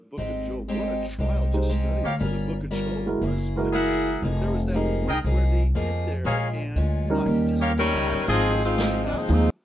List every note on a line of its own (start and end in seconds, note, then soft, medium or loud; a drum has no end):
0.18 1.15 G#1 medium
0.18 0.53 G#3 soft
0.18 0.54 C4 soft
0.18 0.54 D#4 soft
0.18 0.54 G4 soft
0.68 1.04 G#3 medium
0.68 1.04 C4 medium
0.68 1.05 D#4 medium
0.68 1.05 G4 medium
1.18 1.99 C2 medium
1.18 1.55 G#3 soft
1.18 1.55 C4 soft
1.18 1.56 D#4 soft
1.18 1.56 G4 soft
1.53 1.68 G#3 soft
1.53 1.68 D#4 soft
1.53 1.68 G4 soft
1.53 1.68 C5 medium
1.69 2.05 G#3 medium
1.69 2.05 C4 medium
1.69 2.06 D#4 medium
1.69 2.06 G4 medium
2.03 2.19 D2 medium
2.03 2.15 G4 medium
2.03 2.15 A#4 soft
2.03 2.15 C#5 medium
2.03 2.15 F5 medium
2.20 3.18 G1 medium
2.20 2.56 G3 soft
2.20 2.56 C#4 soft
2.20 2.56 F4 soft
2.20 2.57 A#4 soft
2.71 3.06 G3 medium
2.71 3.07 C#4 medium
2.71 3.07 F4 medium
2.71 3.07 A#4 medium
3.06 3.20 G#3 soft
3.06 3.20 E4 soft
3.06 3.21 F#4 soft
3.06 3.21 A#4 medium
3.21 4.19 F#1 medium
3.21 3.58 F#3 soft
3.21 3.58 A#3 soft
3.21 3.58 E4 soft
3.21 3.58 G#4 soft
3.56 4.20 G#3 medium
3.56 4.20 E4 soft
3.56 4.20 F#4 soft
3.56 4.20 A#4 medium
3.73 4.08 F#3 medium
3.73 4.08 A#3 medium
3.73 4.09 E4 medium
3.73 4.23 G#4 medium
3.73 4.09 G#4 medium
3.73 4.23 A#4 medium
3.73 4.23 E5 medium
3.73 4.23 F#5 medium
4.22 5.03 F1 medium
4.22 4.59 F3 soft
4.22 4.59 A#3 soft
4.22 4.59 D#4 soft
4.22 4.60 G#4 soft
4.74 5.10 F3 medium
4.74 5.05 G#3 soft
4.74 5.10 A#3 medium
4.74 5.05 D#4 soft
4.74 5.10 D#4 medium
4.74 5.05 G4 soft
4.74 5.10 G#4 medium
4.74 5.05 A#4 soft
5.07 5.23 C2 medium
5.07 5.19 G#4 medium
5.07 5.19 A#4 medium
5.07 5.19 D#5 medium
5.07 5.19 G5 medium
5.24 5.71 C2 medium
5.24 5.60 F3 soft
5.24 5.61 A#3 soft
5.24 5.61 D#4 soft
5.24 5.61 G#4 soft
5.75 6.22 F2 medium
5.75 6.11 F3 medium
5.75 6.11 A#3 medium
5.75 6.11 D#4 medium
5.75 6.11 G#4 medium
6.25 6.72 A#1 medium
6.25 6.61 A#2 soft
6.25 6.61 G#3 soft
6.25 6.61 C#4 medium
6.25 6.62 F4 medium
6.25 6.49 G#4 medium
6.25 6.48 A#4 medium
6.25 6.49 C#5 medium
6.25 6.49 F5 medium
6.75 7.23 D2 medium
6.75 7.12 A#2 medium
6.75 7.12 G#3 medium
6.75 7.12 C#4 medium
6.75 7.13 F4 medium
7.10 7.74 G3 medium
7.10 7.74 C#4 medium
7.10 7.74 D#4 medium
7.10 7.74 A#4 medium
7.26 7.90 D#2 medium
7.26 7.63 D#3 soft
7.26 7.63 A#3 soft
7.26 7.63 C#4 soft
7.26 7.64 G4 soft
7.61 7.72 G4 medium
7.61 7.72 A#4 medium
7.61 7.72 C#5 medium
7.61 7.72 F5 medium
7.78 8.13 D#3 medium
7.78 8.25 G3 medium
7.78 8.13 A#3 medium
7.78 8.14 C#4 medium
7.78 8.25 C#4 medium
7.78 8.25 D#4 medium
7.78 8.14 G4 medium
7.78 8.25 A#4 medium
7.94 8.10 C#2 medium
8.12 8.27 G1 medium
8.27 9.09 G#1 medium
8.27 8.64 G#2 soft
8.27 8.65 F3 soft
8.27 8.61 F3 medium
8.27 8.65 C4 soft
8.27 8.61 C4 medium
8.27 8.61 D#4 medium
8.27 8.65 D#4 soft
8.27 8.51 F4 medium
8.27 8.51 G#4 medium
8.27 8.61 G#4 medium
8.27 8.51 C5 medium
8.27 8.51 D#5 medium
8.27 open hi-hat soft
8.63 9.02 G#3 medium
8.63 9.02 C4 medium
8.63 9.02 D#4 medium
8.63 9.02 F4 medium
8.78 9.15 G#2 medium
8.78 9.15 F3 medium
8.78 9.15 C4 medium
8.78 9.15 D#4 medium
8.78 snare medium
8.78 closed hi-hat soft
9.06 9.14 D4 medium
9.12 9.28 D#2 medium
9.12 9.31 F3 medium
9.12 9.30 G#3 medium
9.12 9.30 C4 medium
9.12 9.30 D#4 medium
9.12 open hi-hat soft
9.28 9.50 D#2 medium
9.28 9.50 G#2 soft
9.28 9.50 F3 medium
9.28 9.50 F3 soft
9.28 9.50 G#3 soft
9.28 9.50 G#3 medium
9.28 9.50 C4 soft
9.28 9.50 C4 medium
9.28 9.50 D#4 soft
9.28 9.50 D#4 medium
9.28 9.50 D#4 soft
9.28 9.50 F4 medium
9.28 9.50 G#4 medium
9.28 open hi-hat soft